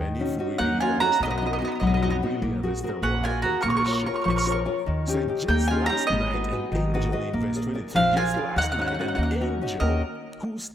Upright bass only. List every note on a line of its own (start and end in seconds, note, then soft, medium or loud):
0.00 0.37 D#2 medium
0.60 0.99 D#2 medium
1.20 1.60 B1 medium
1.81 2.21 B1 medium
2.42 2.81 A#1 loud
3.02 3.42 A#1 medium
3.64 4.04 A#1 medium
4.26 4.66 A#1 medium
4.88 5.28 D#2 medium
5.48 5.89 D#2 medium
6.10 6.50 G#1 medium
6.72 7.12 G#1 loud
7.34 7.74 A#1 medium
7.95 8.35 A#1 medium
8.56 8.97 D#2 medium
9.18 9.59 D#2 medium
9.81 10.01 D#2 medium